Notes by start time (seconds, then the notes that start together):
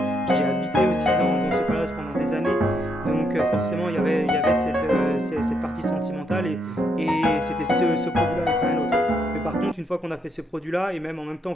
Already playing: G#2 C4 C5 D#5 G#5
0.28 F#3 G#3 C4 C5 D#5 F#5
0.74 D#2 D#3 C5 D#5 G#5
1.06 C5 D#5 F#5
1.20 F#3 G#3 C4
1.51 G#4 B4 F5
1.68 C#2
2.14 F3 B3 C#4
2.45 F4 G#4 C#5
2.61 G#1
3.05 F3 B3 C#4
3.39 F#4 C5 D#5
3.53 G#2
3.97 F#3 G#3 C4
4.29 F#5
4.44 D#2 F#4 C5 D#5
4.74 C#5
4.89 F#3 G#3 C4 D#4 C5
4.93 F#4
5.36 D#2
5.83 F#3 C#4 D#4
6.30 G#2
6.77 F#3 G#3 C4
7.08 A#5
7.23 C#2 B4 F5 G#5
7.69 F3 B3 C#4 B4 F#5
8.15 G#1 B4 F5 G#5
8.47 B4 F#5
8.62 F3 B3 C#4
8.92 G#4 B4 F5
9.08 D2
9.54 F3 B3 D4